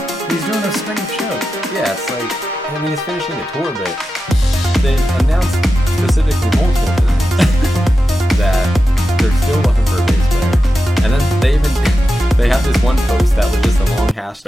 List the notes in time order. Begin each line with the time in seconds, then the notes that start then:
0.09 F4, open hi-hat, shaker
0.20 G#4, closed hi-hat, shaker
0.31 F4, snare, closed hi-hat, shaker
0.42 C#4, closed hi-hat, shaker
0.53 G#4, open hi-hat, shaker
0.64 G#3, closed hi-hat, shaker
0.75 D#3, snare, closed hi-hat, shaker
0.86 D#4, closed hi-hat
0.97 G4, snare, open hi-hat, shaker
1.09 A#4, closed hi-hat, shaker
1.20 G4, snare, closed hi-hat, shaker
1.31 D#4, closed hi-hat, shaker
1.42 A#4, snare, open hi-hat, shaker
1.53 G3, closed hi-hat, shaker
1.64 D#3, snare, closed hi-hat, shaker
1.75 D#4, closed hi-hat, shaker
1.86 G4, snare, open hi-hat, shaker
1.98 A#4, closed hi-hat, shaker
2.09 G4, snare, closed hi-hat, shaker
2.20 D#4, closed hi-hat, shaker
2.31 A#4, snare, open hi-hat, shaker
2.42 G3, closed hi-hat, shaker
2.53 D#3
2.64 D#4
2.75 G4
2.87 A#4
2.98 G4
3.09 D#4
3.20 A#4
3.31 G3
3.42 D#3
3.53 D#4
3.64 G4
3.75 A#4
3.87 G4, snare
3.98 D#4, snare
4.09 A#4
4.16 G3, snare
4.31 D#3, kick, closed hi-hat, crash, ride, shaker
4.42 F2 C4, closed hi-hat
4.53 F2 D#4, open hi-hat, shaker
4.64 F2 F4, closed hi-hat, shaker
4.75 D#4, kick, snare, closed hi-hat, ride, shaker
4.87 F2 C4, closed hi-hat, shaker
4.98 F1 F4, open hi-hat, shaker
5.09 F2 F3, closed hi-hat, shaker
5.20 D#3, kick, closed hi-hat, ride, shaker
5.31 F2 C4, closed hi-hat, shaker
5.42 F2 D#4, snare, open hi-hat, shaker
5.53 F2 F4, closed hi-hat, shaker
5.64 D#4, kick, snare, closed hi-hat, ride, shaker
5.75 F2 C4, closed hi-hat, shaker
5.87 F2 F4, open hi-hat, shaker
5.98 G2 F3, closed hi-hat, shaker
6.09 D#3, kick, closed hi-hat, ride, shaker
6.20 F2 C4, closed hi-hat
6.31 F2 D#4, open hi-hat, shaker
6.42 F2 F4, closed hi-hat, shaker
6.53 D#4, kick, snare, closed hi-hat, ride, shaker
6.64 F2 C4, closed hi-hat, shaker
6.75 F1 F4, open hi-hat, shaker
6.87 F2 F3, closed hi-hat, shaker
6.98 D#3, kick, closed hi-hat, ride, shaker
7.09 F2 C4, snare, closed hi-hat, shaker
7.20 F2 D#4, open hi-hat, shaker
7.31 F2 F4, closed hi-hat, shaker
7.42 D#4, kick, snare, closed hi-hat, ride, shaker
7.53 F2 C4, closed hi-hat, shaker
7.64 F2 F4, open hi-hat, shaker
7.75 G2 F3, closed hi-hat, shaker
7.87 D#3, kick, closed hi-hat, ride, shaker
7.98 F2 C4, closed hi-hat
8.09 F2 D#4, open hi-hat, shaker
8.20 F2 F4, closed hi-hat, shaker
8.31 D#4, kick, snare, closed hi-hat, ride, shaker
8.42 F2 C4, closed hi-hat, shaker
8.53 F1 F4, open hi-hat, shaker
8.64 F2 F3, closed hi-hat, shaker
8.75 D#3, kick, closed hi-hat, ride, shaker
8.86 F2 C4, closed hi-hat, shaker
8.97 F2 D#4, snare, open hi-hat, shaker
9.09 F2 F4, closed hi-hat, shaker
9.20 D#4, kick, snare, closed hi-hat, ride, shaker
9.31 F2 C4, closed hi-hat, shaker
9.42 F2 F4, open hi-hat, shaker
9.53 G2 F3, closed hi-hat, shaker
9.64 D#3, kick, closed hi-hat, ride, shaker
9.75 F2 C4, closed hi-hat
9.86 F2 D#4, open hi-hat, shaker
9.98 F2 F4, closed hi-hat, shaker
10.09 D#4, kick, snare, closed hi-hat, ride, shaker
10.20 F2 C4, closed hi-hat, shaker
10.31 F1 F4, open hi-hat, shaker
10.42 F2 F3, closed hi-hat, shaker
10.53 D#3, kick, closed hi-hat, ride, shaker
10.64 F2 C4, snare, closed hi-hat, shaker
10.75 F2 D#4, open hi-hat, shaker
10.86 F2 F4, closed hi-hat, shaker
10.98 D#4, kick, snare, closed hi-hat, ride, shaker
11.09 F2 C4, closed hi-hat, shaker
11.20 F2 F4, open hi-hat, shaker
11.31 G2 F3, closed hi-hat, shaker
11.42 F3, kick, closed hi-hat, ride, shaker
11.53 A#1 C#4, closed hi-hat
11.64 A#1 F4, open hi-hat, shaker
11.75 A#1 G#4, closed hi-hat, shaker
11.86 F4, kick, snare, closed hi-hat, ride, shaker
11.98 A#1 C#4, closed hi-hat, shaker
12.09 A#2 G#4, open hi-hat, shaker
12.20 A#1 F4, closed hi-hat, shaker
12.31 F3, kick, closed hi-hat, ride, shaker
12.42 A#1 C#4, closed hi-hat, shaker
12.53 A#1 F4, snare, open hi-hat, shaker
12.64 A#1 G#4, closed hi-hat, shaker
12.75 F4, kick, snare, closed hi-hat, ride, shaker
12.86 A#1 C#4, closed hi-hat, shaker
12.97 A#1 G#4, open hi-hat, shaker
13.09 C2 F4, closed hi-hat, shaker
13.20 F3, kick, closed hi-hat, ride, shaker
13.31 A#1 C#4, closed hi-hat
13.42 A#1 F4, open hi-hat, shaker
13.53 A#1 G#4, closed hi-hat, shaker
13.64 F4, kick, snare, closed hi-hat, ride, shaker
13.75 A#1 C#4, closed hi-hat, shaker
13.86 A#2 G#4, open hi-hat, shaker
13.98 A#1 F4, closed hi-hat, shaker